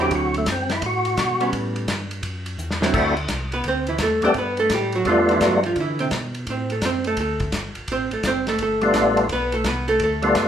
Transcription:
Already playing: tonewheel organ E2
0.00 hollow-body jazz guitar D3 F#3 C4 E4, tonewheel organ G4
0.11 tonewheel organ D2, kick, ride
0.16 tonewheel organ F#4
0.34 tonewheel organ A3, ride
0.46 tonewheel organ F#2, kick, snare, hi-hat pedal, ride
0.52 tonewheel organ C4
0.70 tonewheel organ E4, snare, ride
0.82 tonewheel organ A2, kick, ride
0.86 tonewheel organ F#4
1.05 ride
1.17 tonewheel organ B2, kick, snare, hi-hat pedal, ride
1.40 hollow-body jazz guitar G3 B3 C#4, ride
1.53 tonewheel organ A2, kick, ride
1.76 ride
1.88 tonewheel organ G2, kick, snare, hi-hat pedal, ride
2.11 ride
2.23 tonewheel organ F#2, kick, ride
2.46 ride
2.58 tonewheel organ E2, hi-hat pedal
2.71 snare
2.81 hollow-body jazz guitar D3 F#3 C4 E4, snare
2.94 tonewheel organ D2 A3 C4 D4 E4 F#4, kick, crash
3.17 ride
3.28 tonewheel organ C2, kick, snare, hi-hat pedal, ride
3.52 hollow-body jazz guitar B3 B4, ride
3.64 tonewheel organ D2, kick, ride
3.68 hollow-body jazz guitar C4 C5
3.87 hollow-body jazz guitar E3 E4, ride
3.98 tonewheel organ E2, kick, snare, hi-hat pedal, ride
4.03 hollow-body jazz guitar A3 A4
4.22 tonewheel organ E2 G3 A3 B3 D4 G4, hollow-body jazz guitar C4 C5, ride
4.34 tonewheel organ G2, hollow-body jazz guitar B4, kick, ride
4.39 hollow-body jazz guitar B3
4.57 hollow-body jazz guitar A3 A4, ride
4.70 tonewheel organ A2, kick, snare, hi-hat pedal, ride
4.74 hollow-body jazz guitar G3 G4
4.92 hollow-body jazz guitar F#3 F#4, ride
5.05 tonewheel organ F2 G3 A3 B3 D4 F4, kick, ride
5.09 hollow-body jazz guitar F3 F4
5.29 hollow-body jazz guitar E3 E4, ride
5.41 tonewheel organ G2, kick, snare, hi-hat pedal, ride
5.45 hollow-body jazz guitar F#3 F#4
5.63 hollow-body jazz guitar F3 F4, ride
5.76 tonewheel organ D3, kick, ride
5.80 hollow-body jazz guitar E3 E4
5.99 hollow-body jazz guitar C3 C4, ride
6.11 tonewheel organ B2, kick, snare, hi-hat pedal, ride
6.35 ride
6.47 tonewheel organ A2, hollow-body jazz guitar C4 C5, kick, ride
6.70 hollow-body jazz guitar A3 A4, ride
6.82 tonewheel organ F#2, hollow-body jazz guitar C4 C5, kick, snare, hi-hat pedal, ride
7.04 hollow-body jazz guitar A3 A4, ride
7.17 tonewheel organ D2, hollow-body jazz guitar A3 A4, kick, ride
7.40 kick, ride
7.52 tonewheel organ G1, kick, snare, hi-hat pedal, ride
7.75 tonewheel organ G1, ride
7.88 tonewheel organ A1, hollow-body jazz guitar C4, kick, ride
7.92 hollow-body jazz guitar C5
8.11 tonewheel organ A1, hollow-body jazz guitar A3 A4, ride
8.23 tonewheel organ F#1, kick, snare, hi-hat pedal, ride
8.27 hollow-body jazz guitar C4 C5
8.47 hollow-body jazz guitar A3 A4, snare, ride
8.59 tonewheel organ G1, hollow-body jazz guitar A3 A4, kick, ride
8.81 tonewheel organ G3 A3 B3 D4 F4, ride
8.94 tonewheel organ A1, kick, snare, hi-hat pedal, ride
9.17 ride
9.29 tonewheel organ B1, hollow-body jazz guitar B3 B4, kick, ride
9.52 hollow-body jazz guitar A3 A4, ride
9.64 tonewheel organ C2, hollow-body jazz guitar B3 B4, kick, snare, hi-hat pedal, ride
9.88 hollow-body jazz guitar A3 A4, ride
10.00 tonewheel organ D2, hollow-body jazz guitar A3, kick, ride
10.04 hollow-body jazz guitar A4
10.22 tonewheel organ G3 A3 B3 D4 F4, ride
10.35 tonewheel organ G2, kick, snare, hi-hat pedal, ride

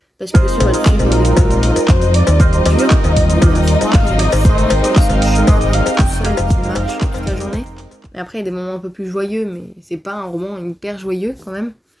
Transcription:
0.34 analog synth pad G#3 C4 D#4 F4 A#4, string section D#4 D#5, clean electric guitar F4 G#4 A#4 D#5, analog synth lead C5, kick, closed hi-hat, cabasa
0.48 closed hi-hat, cabasa
0.60 fingered electric bass A#1, open hi-hat, cowbell
0.73 analog synth pad G#3 C4 D#4 F4 A#4, clean electric guitar F4 G#4 A#4 D#5, closed hi-hat, cabasa
0.86 kick, clap, closed hi-hat, cabasa
0.99 fingered electric bass A#1, closed hi-hat, cowbell, cabasa
1.11 analog synth lead A#4, muted clean electric guitar stroke, open hi-hat
1.25 closed hi-hat, cabasa
1.36 fingered electric bass A#1, clean electric guitar F4 G#4 A#4 F5, kick, closed hi-hat, cowbell, cabasa
1.50 closed hi-hat, cabasa
1.63 analog synth pad G#3 C4 D#4 F4 D5, open hi-hat
1.76 muted fingered electric bass stroke, closed hi-hat, cowbell, cabasa
1.88 fingered electric bass F2, analog synth lead C5, kick, clap, closed hi-hat, cabasa
2.01 muted clean electric guitar stroke, closed hi-hat, cabasa
2.14 analog synth pad G#3 C4 D#4 F4 A#4, analog synth lead D5, open hi-hat
2.27 fingered electric bass D#2, analog synth pad G3 C4 D#4 F4 G4, muted clean electric guitar stroke, closed hi-hat, cowbell, cabasa
2.39 clean electric guitar G4 A#4 C5 D#5, analog synth lead C5, kick, closed hi-hat, cabasa
2.53 closed hi-hat, cabasa
2.66 fingered electric bass D#2, analog synth lead D#5, open hi-hat, cowbell
2.77 analog synth pad G3 C4 D#4 F4 A#4, clean electric guitar G4 A#4 C5 D#5, closed hi-hat, cabasa
2.91 kick, clap, closed hi-hat, cabasa
3.04 fingered electric bass D#2, closed hi-hat, cowbell, cabasa
3.16 muted clean electric guitar stroke, kick, open hi-hat
3.30 closed hi-hat, cabasa
3.41 fingered electric bass D#2, clean electric guitar G4 A#4 C5 D#5, kick, closed hi-hat, cowbell, cabasa
3.55 closed hi-hat, cabasa
3.68 analog synth pad G3 C4 D#4 F4 D#5, open hi-hat
3.81 muted fingered electric bass stroke, closed hi-hat, cowbell, cabasa
3.93 fingered electric bass G#1, analog synth lead F5, kick, clap, closed hi-hat, cabasa
4.06 muted clean electric guitar stroke, closed hi-hat, cabasa
4.18 analog synth pad G#3 C4 D#4 G4 A#4, clean electric guitar G4 G#4 C5 D#5, analog synth lead D#5, open hi-hat
4.32 fingered electric bass G#1, analog synth pad G#3 C4 D#4 A#4 G5, closed hi-hat, cowbell, cabasa
4.45 analog synth lead C5, kick, closed hi-hat, cabasa
4.58 closed hi-hat, cabasa
4.70 fingered electric bass G#1, open hi-hat, cowbell
4.83 analog synth pad G#3 C4 D#4 A#4 G5, clean electric guitar G4 G#4 C5 D#5, closed hi-hat, cabasa
4.96 analog synth lead F5, kick, clap, closed hi-hat, cabasa
5.09 fingered electric bass G#1, closed hi-hat, cowbell, cabasa
5.21 muted clean electric guitar stroke, open hi-hat
5.35 closed hi-hat, cabasa
5.47 fingered electric bass G#1, clean electric guitar G4 G#4 C5 D#5, analog synth lead D#5, kick, closed hi-hat, cowbell, cabasa
5.61 closed hi-hat, cabasa
5.73 analog synth pad G#3 C4 D#4 G4 D#5, analog synth lead F5, open hi-hat
5.86 muted fingered electric bass stroke, closed hi-hat, cowbell, cabasa
5.99 fingered electric bass F1, analog synth lead G5, kick, clap, closed hi-hat, cabasa
6.11 muted clean electric guitar stroke, closed hi-hat, cabasa
6.24 analog synth pad G#3 C4 D#4 G4 A#4, clean electric guitar G4 G#4 A#4 D#5, analog synth lead F5, open hi-hat
6.37 fingered electric bass F1, analog synth pad G#3 C4 D#4 A#4 G5, closed hi-hat, cowbell, cabasa
6.50 kick, closed hi-hat, cabasa
6.63 closed hi-hat, cabasa
6.75 fingered electric bass F1, open hi-hat, cowbell
6.88 analog synth pad G#3 C4 D#4 A#4 G5, clean electric guitar G4 G#4 A#4 D#5, closed hi-hat, cabasa
7.01 kick, clap, closed hi-hat, cabasa
7.14 fingered electric bass F1, closed hi-hat, cowbell, cabasa
7.26 muted clean electric guitar stroke, kick, open hi-hat
7.40 closed hi-hat, cabasa
7.52 fingered electric bass F1, clean electric guitar G4 G#4 A#4 C5, kick, closed hi-hat, cowbell, cabasa
7.66 closed hi-hat, cabasa
7.78 analog synth pad G#3 C4 D#4 G4 A#4, clap, open hi-hat
7.91 muted fingered electric bass stroke, closed hi-hat, cowbell, cabasa
8.04 fingered electric bass F1, kick, clap, closed hi-hat, cabasa
8.16 muted clean electric guitar stroke, closed hi-hat, cabasa
8.30 analog synth pad G#3 C4 D#4 G4 D5, open hi-hat
8.42 fingered electric bass D#2, muted clean electric guitar stroke, closed hi-hat, cowbell, cabasa

